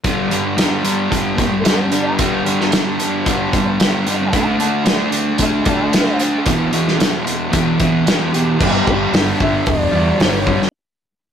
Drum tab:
CC |----------------|----------------|----------------|----------------|
HH |x-x-x-x-x-x-x-x-|x-x-x-x-x-x-x-x-|x-x-x-x-x-x-x-x-|x-x-x-x-x-x-x-x-|
SD |----o-------o---|---oo-------o---|----o-------o---|---oo-------o---|
BD |o-------o-o-----|o-------o-o-----|o-------o-o-----|o-------o-o-----|

CC |x---------------|
HH |----o---o---o---|
SD |----o-------o--o|
BD |o-o---o-o-----o-|